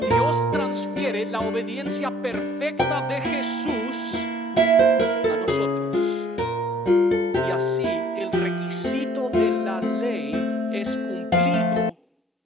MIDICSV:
0, 0, Header, 1, 2, 480
1, 0, Start_track
1, 0, Key_signature, -1, "major"
1, 0, Tempo, 883652
1, 34, Time_signature, 3, 2, 24, 8
1, 995, Tempo, 952381
1, 1475, Tempo, 894188
1, 2915, Tempo, 927357
1, 3395, Tempo, 933126
1, 3875, Tempo, 991736
1, 5795, Tempo, 884956
1, 6121, End_track
2, 0, Start_track
2, 0, Title_t, "Nylon-string guitar"
2, 0, Program_c, 0, 24
2, 9, Note_on_c, 0, 72, 70
2, 40, Note_off_c, 0, 72, 0
2, 56, Note_on_c, 0, 46, 74
2, 57, Note_on_c, 0, 70, 94
2, 274, Note_off_c, 0, 46, 0
2, 284, Note_on_c, 0, 55, 55
2, 289, Note_on_c, 0, 62, 63
2, 515, Note_off_c, 0, 62, 0
2, 518, Note_off_c, 0, 55, 0
2, 522, Note_on_c, 0, 62, 57
2, 525, Note_on_c, 0, 55, 55
2, 753, Note_off_c, 0, 62, 0
2, 754, Note_off_c, 0, 55, 0
2, 760, Note_on_c, 0, 55, 50
2, 761, Note_on_c, 0, 62, 55
2, 1001, Note_off_c, 0, 62, 0
2, 1003, Note_off_c, 0, 55, 0
2, 1007, Note_on_c, 0, 62, 63
2, 1009, Note_on_c, 0, 55, 54
2, 1236, Note_off_c, 0, 55, 0
2, 1242, Note_on_c, 0, 55, 52
2, 1244, Note_off_c, 0, 62, 0
2, 1250, Note_on_c, 0, 62, 61
2, 1458, Note_off_c, 0, 55, 0
2, 1462, Note_off_c, 0, 62, 0
2, 1465, Note_off_c, 0, 70, 0
2, 1479, Note_on_c, 0, 48, 76
2, 1481, Note_on_c, 0, 79, 115
2, 1712, Note_off_c, 0, 48, 0
2, 1722, Note_on_c, 0, 58, 59
2, 1723, Note_on_c, 0, 64, 62
2, 1949, Note_off_c, 0, 58, 0
2, 1949, Note_off_c, 0, 64, 0
2, 1955, Note_on_c, 0, 58, 49
2, 1956, Note_on_c, 0, 64, 61
2, 2192, Note_off_c, 0, 58, 0
2, 2196, Note_off_c, 0, 64, 0
2, 2198, Note_on_c, 0, 58, 58
2, 2203, Note_on_c, 0, 64, 55
2, 2414, Note_off_c, 0, 79, 0
2, 2424, Note_off_c, 0, 58, 0
2, 2425, Note_off_c, 0, 64, 0
2, 2429, Note_on_c, 0, 58, 60
2, 2433, Note_on_c, 0, 64, 61
2, 2434, Note_on_c, 0, 76, 106
2, 2549, Note_off_c, 0, 76, 0
2, 2551, Note_on_c, 0, 72, 86
2, 2659, Note_off_c, 0, 58, 0
2, 2661, Note_on_c, 0, 70, 82
2, 2662, Note_off_c, 0, 64, 0
2, 2666, Note_on_c, 0, 58, 49
2, 2668, Note_on_c, 0, 64, 58
2, 2670, Note_off_c, 0, 72, 0
2, 2786, Note_off_c, 0, 70, 0
2, 2793, Note_on_c, 0, 69, 85
2, 2891, Note_off_c, 0, 58, 0
2, 2892, Note_off_c, 0, 64, 0
2, 2915, Note_off_c, 0, 69, 0
2, 2920, Note_on_c, 0, 68, 96
2, 2921, Note_on_c, 0, 49, 73
2, 3151, Note_off_c, 0, 49, 0
2, 3155, Note_on_c, 0, 56, 56
2, 3157, Note_on_c, 0, 65, 57
2, 3374, Note_off_c, 0, 56, 0
2, 3375, Note_off_c, 0, 65, 0
2, 3378, Note_off_c, 0, 68, 0
2, 3387, Note_on_c, 0, 70, 94
2, 3393, Note_on_c, 0, 46, 68
2, 3625, Note_off_c, 0, 46, 0
2, 3633, Note_on_c, 0, 55, 50
2, 3641, Note_on_c, 0, 65, 57
2, 3735, Note_off_c, 0, 70, 0
2, 3764, Note_on_c, 0, 69, 85
2, 3854, Note_off_c, 0, 55, 0
2, 3858, Note_off_c, 0, 65, 0
2, 3880, Note_off_c, 0, 69, 0
2, 3882, Note_on_c, 0, 67, 89
2, 3887, Note_on_c, 0, 48, 63
2, 4109, Note_off_c, 0, 48, 0
2, 4122, Note_on_c, 0, 58, 48
2, 4123, Note_on_c, 0, 64, 52
2, 4337, Note_off_c, 0, 67, 0
2, 4339, Note_off_c, 0, 58, 0
2, 4339, Note_off_c, 0, 64, 0
2, 4358, Note_on_c, 0, 53, 73
2, 4361, Note_on_c, 0, 67, 84
2, 4592, Note_off_c, 0, 53, 0
2, 4607, Note_on_c, 0, 57, 50
2, 4608, Note_on_c, 0, 60, 60
2, 4821, Note_off_c, 0, 67, 0
2, 4844, Note_off_c, 0, 60, 0
2, 4845, Note_off_c, 0, 57, 0
2, 4845, Note_on_c, 0, 65, 58
2, 4851, Note_on_c, 0, 57, 51
2, 4851, Note_on_c, 0, 60, 51
2, 5075, Note_off_c, 0, 57, 0
2, 5077, Note_off_c, 0, 60, 0
2, 5081, Note_on_c, 0, 57, 46
2, 5083, Note_on_c, 0, 60, 52
2, 5302, Note_off_c, 0, 65, 0
2, 5321, Note_off_c, 0, 57, 0
2, 5321, Note_off_c, 0, 60, 0
2, 5327, Note_on_c, 0, 57, 50
2, 5329, Note_on_c, 0, 60, 49
2, 5578, Note_off_c, 0, 57, 0
2, 5578, Note_off_c, 0, 60, 0
2, 5583, Note_on_c, 0, 57, 48
2, 5585, Note_on_c, 0, 60, 50
2, 5787, Note_off_c, 0, 57, 0
2, 5787, Note_off_c, 0, 60, 0
2, 5809, Note_on_c, 0, 53, 81
2, 5810, Note_on_c, 0, 77, 108
2, 5925, Note_on_c, 0, 57, 65
2, 6048, Note_on_c, 0, 69, 62
2, 6121, Note_off_c, 0, 53, 0
2, 6121, Note_off_c, 0, 57, 0
2, 6121, Note_off_c, 0, 69, 0
2, 6121, Note_off_c, 0, 77, 0
2, 6121, End_track
0, 0, End_of_file